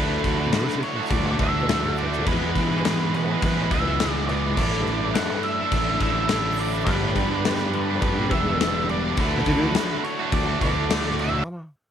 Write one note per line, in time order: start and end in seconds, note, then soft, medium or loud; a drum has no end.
0.00 0.23 D2 medium
0.00 0.24 D3 medium
0.00 0.50 D3 medium
0.00 0.24 F#3 medium
0.00 1.38 F#3 medium
0.00 0.24 A3 medium
0.00 0.40 A3 medium
0.00 2.24 A3 medium
0.00 0.22 D4 medium
0.00 0.38 D4 loud
0.00 0.22 E4 medium
0.00 2.24 E4 medium
0.00 0.37 F#4 loud
0.00 2.24 F#4 medium
0.00 0.21 A4 loud
0.00 0.86 B4 medium
0.00 2.25 D5 medium
0.22 0.52 D2 medium
0.22 0.51 A3 soft
0.22 0.52 D4 soft
0.22 0.51 E4 medium
0.22 0.52 A4 medium
0.22 kick medium
0.22 crash medium
0.38 0.51 A3 medium
0.38 0.53 D4 medium
0.38 0.54 F#4 medium
0.51 1.10 D3 medium
0.51 0.81 D3 loud
0.51 1.15 F#3 medium
0.51 1.09 A3 medium
0.51 0.69 A3 loud
0.51 1.10 D4 medium
0.51 0.68 D4 loud
0.51 1.11 E4 medium
0.51 0.66 F#4 loud
0.51 1.11 A4 medium
0.51 snare loud
0.51 crash medium
0.67 0.81 A3 medium
0.67 0.81 D4 medium
0.67 0.82 F#4 medium
0.80 1.66 D3 medium
0.80 1.67 A3 medium
0.80 1.66 D4 medium
0.80 1.66 F#4 medium
0.80 1.12 C#5 medium
0.80 muted overdriven electric guitar stroke soft
0.80 crash medium
0.97 1.27 A3 medium
0.97 1.26 D4 medium
0.97 1.24 F#4 medium
1.10 1.38 D2 medium
1.10 1.40 A3 soft
1.10 1.40 D4 medium
1.10 1.40 E4 medium
1.10 1.37 A4 medium
1.10 1.39 D5 loud
1.10 kick loud
1.10 crash medium
1.25 1.39 A3 medium
1.25 1.41 D4 medium
1.25 1.42 F#4 medium
1.38 2.23 D2 medium
1.38 1.67 D3 medium
1.38 1.67 F#3 medium
1.38 1.68 A3 medium
1.38 1.69 A3 soft
1.38 1.70 D4 soft
1.38 1.69 D4 medium
1.38 1.70 E4 medium
1.38 1.68 A4 medium
1.38 1.94 E5 medium
1.38 kick medium
1.38 crash medium
1.43 1.66 D3 medium
1.43 1.71 F#4 medium
1.68 1.97 D3 medium
1.68 1.98 D3 medium
1.68 2.25 F#3 medium
1.68 1.99 F#3 medium
1.68 1.86 A3 medium
1.68 1.99 A3 medium
1.68 1.84 D4 loud
1.68 1.97 D4 medium
1.68 1.96 E4 medium
1.68 1.82 F#4 medium
1.68 1.95 A4 medium
1.68 snare loud
1.68 crash medium
1.83 1.99 D4 medium
1.83 2.01 F#4 medium
1.87 1.98 A3 medium
1.96 2.25 D3 medium
1.96 2.15 A3 medium
1.96 2.26 A3 soft
1.96 2.26 D4 soft
1.96 2.25 E4 soft
1.96 2.26 A4 medium
1.96 2.25 D5 loud
1.96 crash medium
2.01 2.13 D4 medium
2.01 2.11 F#4 medium
2.12 2.27 A3 medium
2.12 2.26 D4 medium
2.12 2.25 F#4 medium
2.25 2.85 E2 medium
2.25 2.54 E2 medium
2.25 2.86 B2 loud
2.25 2.55 E3 medium
2.25 2.75 E3 loud
2.25 2.55 F#3 medium
2.25 4.55 G#3 medium
2.25 2.55 B3 medium
2.25 2.56 E4 medium
2.25 4.55 E4 medium
2.25 3.70 E4 medium
2.25 4.55 F#4 medium
2.25 2.56 G#4 medium
2.25 4.55 B4 medium
2.25 3.14 B4 medium
2.25 2.53 E5 medium
2.25 kick loud
2.25 crash medium
2.29 2.72 G#3 loud
2.29 2.72 B3 loud
2.29 2.71 G#4 loud
2.55 3.38 E3 medium
2.55 2.84 B3 medium
2.55 2.84 E4 soft
2.55 2.84 G#4 medium
2.55 2.84 E5 medium
2.55 kick medium
2.55 crash medium
2.72 2.88 E3 medium
2.72 2.88 G#3 medium
2.72 2.88 B3 medium
2.72 2.88 G#4 medium
2.84 3.29 E2 loud
2.84 3.29 B2 loud
2.84 3.98 E3 medium
2.84 3.42 F#3 medium
2.84 3.39 B3 medium
2.84 3.41 E4 medium
2.84 3.42 G#4 medium
2.84 3.43 E5 medium
2.84 snare loud
2.84 crash medium
2.88 3.03 E3 loud
2.88 3.01 G#3 loud
2.88 3.01 B3 loud
2.88 2.99 G#4 loud
3.00 3.15 E3 medium
3.00 3.14 G#3 medium
3.00 3.14 B3 medium
3.00 3.15 G#4 medium
3.13 3.98 E2 medium
3.13 3.99 B2 medium
3.13 3.98 E3 medium
3.13 3.98 G#3 medium
3.13 3.98 B3 medium
3.13 3.98 G#4 medium
3.13 3.43 B4 medium
3.13 muted overdriven electric guitar stroke soft
3.13 crash medium
3.28 3.60 E3 medium
3.28 3.58 G#3 medium
3.28 3.57 B3 medium
3.28 3.57 G#4 medium
3.41 3.69 E3 medium
3.41 3.70 B3 medium
3.41 3.71 E4 medium
3.41 3.70 G#4 medium
3.41 3.70 B4 medium
3.41 3.69 E5 medium
3.41 kick loud
3.41 crash medium
3.58 3.70 E3 medium
3.58 3.72 G#3 medium
3.58 3.74 B3 medium
3.58 3.74 G#4 medium
3.70 4.53 C#2 medium
3.70 4.01 E3 medium
3.70 4.02 G#3 medium
3.70 3.99 B3 soft
3.70 3.98 E4 medium
3.70 3.98 E4 soft
3.70 3.99 G#4 soft
3.70 3.99 E5 soft
3.70 4.13 E5 medium
3.70 kick medium
3.70 crash medium
3.75 4.02 B3 medium
3.75 4.03 G#4 medium
3.99 4.44 E2 loud
3.99 4.44 B2 loud
3.99 4.28 E3 medium
3.99 4.16 E3 loud
3.99 4.28 F#3 medium
3.99 4.29 B3 medium
3.99 4.28 E4 medium
3.99 4.57 E4 medium
3.99 4.28 G#4 loud
3.99 4.27 E5 loud
3.99 snare loud
3.99 crash medium
4.03 4.15 G#3 loud
4.03 4.14 B3 loud
4.03 4.13 G#4 loud
4.13 4.27 E3 medium
4.13 4.29 G#3 medium
4.13 4.30 B3 medium
4.13 4.31 G#4 medium
4.13 4.25 D5 medium
4.27 4.44 E3 medium
4.27 4.43 G#3 medium
4.27 4.58 E4 medium
4.27 4.58 G#4 soft
4.27 4.54 D5 medium
4.27 4.57 E5 medium
4.27 crash medium
4.31 4.42 B3 medium
4.31 4.58 B3 soft
4.31 4.41 G#4 medium
4.42 4.57 E3 medium
4.42 4.56 G#3 medium
4.42 4.56 B3 medium
4.42 4.55 G#4 medium
4.55 4.84 A1 loud
4.55 5.14 A2 medium
4.55 4.86 A2 medium
4.55 4.86 D3 medium
4.55 5.15 D3 loud
4.55 6.00 E3 medium
4.55 5.04 A3 medium
4.55 4.87 A3 medium
4.55 4.87 A4 medium
4.55 5.16 D5 loud
4.55 4.85 D5 medium
4.55 kick loud
4.55 crash medium
4.60 6.86 A3 medium
4.60 5.03 D4 loud
4.60 6.86 D4 medium
4.60 4.87 E4 medium
4.60 6.86 E4 medium
4.60 5.00 E4 loud
4.60 6.85 D5 medium
4.86 5.13 A1 medium
4.86 5.13 A3 soft
4.86 5.14 E4 soft
4.86 5.14 A4 medium
4.86 5.15 D5 medium
4.86 crash medium
5.01 5.15 A3 medium
5.01 5.17 D4 medium
5.01 5.17 E4 medium
5.14 5.72 A2 medium
5.14 5.58 A2 loud
5.14 5.72 D3 medium
5.14 5.44 D3 loud
5.14 5.68 A3 medium
5.14 5.32 A3 loud
5.14 5.70 E4 medium
5.14 5.70 A4 medium
5.14 5.71 D5 medium
5.14 5.44 F#5 loud
5.14 snare loud
5.14 crash medium
5.18 5.32 D4 medium
5.18 5.29 E4 loud
5.30 5.45 A3 medium
5.30 5.45 D4 medium
5.30 5.45 E4 medium
5.42 6.26 A2 medium
5.42 6.28 D3 medium
5.42 6.28 A3 medium
5.42 6.29 D4 medium
5.42 6.27 E4 medium
5.42 6.01 E5 loud
5.42 muted overdriven electric guitar stroke medium
5.42 crash medium
5.61 5.90 A3 medium
5.61 5.89 D4 medium
5.61 5.86 E4 medium
5.70 5.99 A1 medium
5.70 6.00 A3 medium
5.70 6.01 E4 medium
5.70 6.01 A4 medium
5.70 6.00 D5 medium
5.70 kick loud
5.70 crash medium
5.87 6.01 A3 medium
5.87 6.03 D4 medium
5.87 6.03 E4 medium
6.00 6.83 A1 medium
6.00 6.27 A2 medium
6.00 6.28 D3 medium
6.00 6.28 E3 medium
6.00 6.29 A3 medium
6.00 6.30 D4 medium
6.00 6.27 E4 medium
6.00 6.29 E4 soft
6.00 6.28 A4 soft
6.00 6.29 D5 medium
6.00 6.55 E5 loud
6.00 kick medium
6.00 crash medium
6.04 6.28 A3 soft
6.04 6.30 E4 medium
6.28 6.72 A2 loud
6.28 6.58 A2 medium
6.28 6.58 D3 medium
6.28 6.57 D3 medium
6.28 6.86 E3 medium
6.28 6.58 A3 medium
6.28 6.46 A3 loud
6.28 6.46 D4 medium
6.28 6.59 E4 medium
6.28 6.43 E4 loud
6.28 6.58 A4 medium
6.28 6.57 D5 medium
6.28 snare loud
6.28 crash medium
6.44 6.59 A3 medium
6.44 6.61 D4 medium
6.44 6.61 E4 medium
6.59 6.86 D3 medium
6.59 6.76 A3 medium
6.59 6.86 A3 soft
6.59 6.75 D4 medium
6.59 6.86 E4 soft
6.59 6.72 E4 medium
6.59 6.87 A4 medium
6.59 6.87 D5 medium
6.59 6.89 D5 medium
6.59 crash medium
6.73 6.88 A3 medium
6.73 6.90 D4 medium
6.73 6.86 E4 medium
6.86 7.14 G1 medium
6.86 7.43 G2 medium
6.86 7.44 D3 medium
6.86 7.15 G3 medium
6.86 7.33 G3 loud
6.86 7.15 B3 medium
6.86 9.15 B3 medium
6.86 9.15 D4 medium
6.86 7.16 D4 medium
6.86 9.15 G4 medium
6.86 7.14 G4 medium
6.86 7.69 B4 medium
6.86 7.12 B4 loud
6.86 9.14 D5 medium
6.86 kick loud
6.86 crash medium
6.90 7.32 B3 loud
6.90 7.31 D4 loud
6.90 7.30 G4 loud
7.13 7.98 G2 medium
7.13 7.43 G4 soft
7.13 7.43 B4 medium
7.13 kick medium
7.13 crash medium
7.17 7.43 D4 soft
7.31 7.44 G3 medium
7.31 7.46 B3 medium
7.31 7.47 D4 medium
7.31 7.47 G4 medium
7.43 7.88 G2 medium
7.43 7.88 D3 medium
7.43 8.02 G3 medium
7.43 7.63 G3 loud
7.43 7.99 B3 medium
7.43 7.62 B3 loud
7.43 8.01 D4 medium
7.43 7.61 D4 loud
7.43 8.01 G4 medium
7.43 8.02 B4 medium
7.43 snare loud
7.43 crash medium
7.48 7.60 G4 loud
7.61 7.74 G3 medium
7.61 7.74 B3 medium
7.61 7.75 D4 medium
7.61 7.75 G4 medium
7.73 8.58 G2 medium
7.73 8.58 D3 medium
7.73 8.58 G3 medium
7.73 8.58 B3 medium
7.73 8.58 D4 medium
7.73 8.58 G4 medium
7.73 8.01 B4 medium
7.73 muted overdriven electric guitar stroke medium
7.73 crash medium
7.90 8.18 G3 medium
7.90 8.17 B3 medium
7.90 8.17 D4 medium
7.90 8.15 G4 medium
8.00 8.29 G2 loud
8.00 8.30 B3 medium
8.00 8.30 D4 medium
8.00 8.31 G4 medium
8.00 8.32 B4 medium
8.00 8.30 B4 medium
8.00 kick loud
8.00 crash medium
8.16 8.30 G3 medium
8.16 8.32 B3 medium
8.16 8.33 D4 medium
8.16 8.34 G4 medium
8.30 9.13 E1 medium
8.30 8.58 G2 medium
8.30 8.58 D3 medium
8.30 8.62 G3 medium
8.30 8.62 B3 medium
8.30 8.57 D4 medium
8.30 8.59 G4 medium
8.30 8.60 B4 medium
8.30 8.90 E5 medium
8.30 kick medium
8.30 crash medium
8.34 8.63 D4 medium
8.34 8.59 D4 soft
8.34 8.64 G4 medium
8.58 9.04 G2 medium
8.58 8.88 G3 medium
8.58 8.88 B3 medium
8.58 8.89 D4 medium
8.58 8.88 G4 medium
8.58 8.87 B4 medium
8.58 snare loud
8.58 crash medium
8.62 9.04 D3 medium
8.62 8.76 G3 loud
8.62 8.76 B3 loud
8.62 8.74 D4 medium
8.62 8.74 G4 loud
8.75 8.87 G3 medium
8.75 8.89 B3 medium
8.75 8.90 D4 medium
8.75 8.91 G4 medium
8.88 9.06 G3 medium
8.88 9.05 B3 medium
8.88 9.04 D4 medium
8.88 9.18 D4 soft
8.88 9.18 G4 soft
8.88 9.17 B4 soft
8.88 9.19 D5 loud
8.88 crash medium
8.93 9.02 G4 medium
9.04 9.17 G3 medium
9.04 9.17 B3 medium
9.04 9.16 D4 medium
9.04 9.16 G4 medium
9.17 9.44 D2 loud
9.17 9.46 D3 medium
9.17 9.75 D3 medium
9.17 10.60 F#3 medium
9.17 9.47 F#3 medium
9.17 11.44 A3 medium
9.17 9.47 A3 medium
9.17 9.65 A3 loud
9.17 9.47 D4 medium
9.17 9.63 D4 loud
9.17 9.47 E4 loud
9.17 11.44 E4 medium
9.17 11.44 F#4 medium
9.17 9.62 F#4 loud
9.17 9.46 A4 loud
9.17 10.01 B4 medium
9.17 11.44 D5 medium
9.17 kick loud
9.17 crash medium
9.46 9.73 D2 loud
9.46 9.74 A3 soft
9.46 9.76 D4 soft
9.46 9.76 E4 medium
9.46 9.75 A4 medium
9.46 kick medium
9.46 crash medium
9.62 9.77 D4 medium
9.62 9.80 F#4 medium
9.66 9.76 A3 medium
9.74 10.33 D3 medium
9.74 10.04 D3 loud
9.74 10.37 F#3 medium
9.74 10.31 A3 medium
9.74 9.93 A3 loud
9.74 10.32 D4 medium
9.74 9.91 D4 loud
9.74 10.34 E4 medium
9.74 10.33 A4 medium
9.74 snare loud
9.74 crash medium
9.80 9.90 F#4 loud
9.90 10.04 A3 medium
9.90 10.04 D4 medium
9.90 10.06 F#4 medium
10.03 10.87 D3 medium
10.03 10.88 A3 medium
10.03 10.88 D4 medium
10.03 10.88 F#4 medium
10.03 10.33 C#5 medium
10.03 muted overdriven electric guitar stroke medium
10.03 crash medium
10.20 10.49 A3 medium
10.20 10.48 D4 medium
10.20 10.46 F#4 medium
10.32 10.59 D2 medium
10.32 10.61 A3 medium
10.32 10.62 D4 medium
10.32 10.62 E4 medium
10.32 10.61 A4 medium
10.32 10.60 D5 medium
10.32 kick loud
10.32 crash medium
10.47 10.63 A3 medium
10.47 10.64 D4 medium
10.47 10.65 F#4 medium
10.61 11.43 D2 medium
10.61 10.90 D3 medium
10.61 10.89 F#3 medium
10.61 10.91 A3 medium
10.61 10.88 D4 medium
10.61 10.90 E4 medium
10.61 10.90 A4 medium
10.61 11.21 D5 medium
10.61 kick medium
10.61 crash medium
10.65 10.90 A3 soft
10.65 10.92 D4 medium
10.65 10.90 D4 soft
10.65 10.94 F#4 medium
10.90 11.19 D3 medium
10.90 11.17 D3 medium
10.90 11.19 F#3 medium
10.90 11.44 F#3 medium
10.90 11.19 A3 medium
10.90 11.08 A3 loud
10.90 11.19 D4 loud
10.90 11.06 D4 loud
10.90 11.19 E4 medium
10.90 11.44 F#4 medium
10.90 11.19 A4 loud
10.90 snare loud
10.90 crash medium
10.95 11.04 F#4 medium
11.05 11.20 D4 medium
11.05 11.21 F#4 medium
11.09 11.19 A3 medium
11.19 11.44 D3 medium
11.19 11.34 A3 medium
11.19 11.44 A3 soft
11.19 11.33 D4 medium
11.19 11.44 D4 soft
11.19 11.44 E4 medium
11.19 11.32 F#4 medium
11.19 11.44 A4 medium
11.19 11.44 E5 medium
11.19 crash medium
11.33 11.44 A3 medium
11.33 11.44 D4 medium
11.33 11.44 F#4 medium